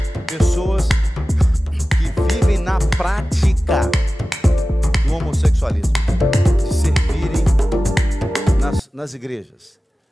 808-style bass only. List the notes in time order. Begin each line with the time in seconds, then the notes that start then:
0.40 D2
0.65 A1
1.16 D2
1.29 D2
1.92 A1
2.17 C2
2.42 D2
2.68 A1
3.18 D2
3.31 D2
4.44 D2
4.69 A1
5.19 D2
5.33 D2
5.70 D2
5.84 A1
6.34 F2
6.46 G1
6.71 D2
7.22 G1
7.35 G1
8.47 G1
8.73 D2